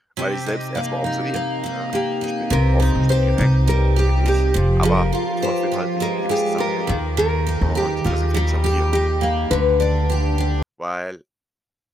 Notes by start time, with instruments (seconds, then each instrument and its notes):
0.17 steel-string acoustic guitar C3 G4
0.46 steel-string acoustic guitar D#4
0.75 steel-string acoustic guitar A#3
1.04 steel-string acoustic guitar D#4
1.34 steel-string acoustic guitar A#3
1.64 steel-string acoustic guitar D#4
1.93 steel-string acoustic guitar A#3, nylon-string guitar G4
2.21 steel-string acoustic guitar D#4
2.50 upright bass C2, steel-string acoustic guitar C3, nylon-string guitar A#4
2.80 steel-string acoustic guitar D#4
2.95 upright bass C2
3.09 steel-string acoustic guitar G4, nylon-string guitar C5
3.38 upright bass C2, steel-string acoustic guitar D#4
3.68 steel-string acoustic guitar G3, nylon-string guitar A#4
3.96 steel-string acoustic guitar G4, nylon-string guitar G4
4.26 steel-string acoustic guitar D#4, nylon-string guitar G4
4.54 upright bass F1, steel-string acoustic guitar F3
4.83 steel-string acoustic guitar F3, nylon-string guitar A#4
5.13 steel-string acoustic guitar F4
5.42 steel-string acoustic guitar G4, nylon-string guitar C5
5.72 steel-string acoustic guitar F4
6.00 steel-string acoustic guitar G#3, nylon-string guitar A#4
6.29 steel-string acoustic guitar G4, nylon-string guitar G#4
6.58 steel-string acoustic guitar F4, nylon-string guitar A#4
6.87 upright bass D#2, steel-string acoustic guitar D#3
7.17 steel-string acoustic guitar D#3, nylon-string guitar A#4
7.46 steel-string acoustic guitar D#4
7.61 upright bass D#2
7.75 steel-string acoustic guitar G4, nylon-string guitar G4
8.04 upright bass D#2, steel-string acoustic guitar D#4, nylon-string guitar F4
8.34 steel-string acoustic guitar G3
8.64 steel-string acoustic guitar G4, nylon-string guitar G4
8.93 steel-string acoustic guitar D#4, nylon-string guitar G4
9.21 steel-string acoustic guitar A#3
9.51 upright bass D2, steel-string acoustic guitar D3, nylon-string guitar B4
9.80 steel-string acoustic guitar D4, nylon-string guitar D5
10.10 steel-string acoustic guitar G4
10.38 steel-string acoustic guitar D4